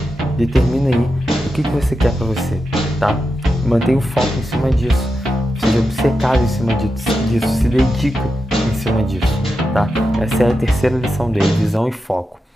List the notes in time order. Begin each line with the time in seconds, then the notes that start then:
Already playing: F2 D3
0.19 F1 F2 D3
0.56 C2 F2 C3, kick, open hi-hat
0.92 F1 F2 C3
1.28 F1 F2 D3, snare, open hi-hat
1.64 C2 F2 D3
1.82 kick
2.01 F1 F2 C3, kick, open hi-hat
2.36 F1 F2 C3
2.73 F1 F2 D3, snare, open hi-hat
3.08 F1 F2 D3
3.45 C2 F2 C3, kick, open hi-hat
3.81 A1 F2 C3
4.17 F1 F2 D3, snare, open hi-hat
4.53 F1 F2 D3
4.72 kick
4.90 C2 C3 G3, kick, open hi-hat
5.26 C2 C3 G3
5.62 C2 C3 A3, snare, open hi-hat
5.98 C2 C3 A3
6.19 snare
6.34 G1 C3 G3, kick, open hi-hat
6.70 C2 C3 G3
7.06 C2 C3 A3, snare, open hi-hat
7.42 G1 C3 A3
7.61 kick
7.79 C2 C3 G3, kick, open hi-hat
8.14 C2 C3 G3
8.51 C2 C3 A3, snare, open hi-hat
8.87 C2 C3 A3
9.23 G1 C3 G3, kick, snare
9.43 snare
9.59 E2 C3 G3, high tom
9.78 high tom
9.95 C2 C3 A3, mid tom
10.14 mid tom
10.31 C2 C3 A3, floor tom
10.50 floor tom
10.68 G1 G2 D3, kick, open hi-hat
11.04 G1 G2 D3
11.40 G1 G2 E3, snare, open hi-hat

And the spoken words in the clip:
Determina aí o que, que você quer para você, tá? Mantenha o foco em cima disso. Seja obcecado em cima disso, se dedica em cima disso, tá? Essa é a terceira lição dele, visão e foco.